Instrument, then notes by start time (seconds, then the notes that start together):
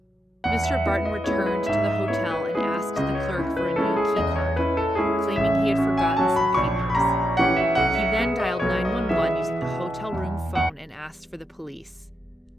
grand piano
0.44 E2 F#5
0.63 E5
0.86 B3 E4
1.05 D#5
1.24 G#3 B3 E4 C#5
1.46 B4
1.66 G#2 E5
1.86 D#5
2.08 B3 E4 C#5
2.31 B4
2.55 G#3 B3 E4 G#4
2.96 C#2 D#5
3.15 C#5
3.38 C#4 E4
3.57 B4
3.76 G#3 C#4 E4 A4
3.96 G#4
4.16 E2 D#5
4.36 C#5
4.56 C#4 E4 B4
4.77 A4
4.95 G#3 C#4 E4 G#4
5.36 A1 E5
5.78 C#4 F#4
5.97 G#5
6.17 F#3 C#4 F#4 A5
6.36 B5
6.54 A#1 C#6
6.90 B5
6.95 C#4 G4 A#5
7.37 E3 C#4 G4 F#5
7.56 E5
7.75 B1 F#5
7.95 E5
8.19 B3 G#4
8.40 D#5
8.60 B1 F#3 B3 F#4 C#5
8.85 D#5
9.09 E3 B3 G#4 E5
9.62 B2
10.12 E2
10.55 E2 F#5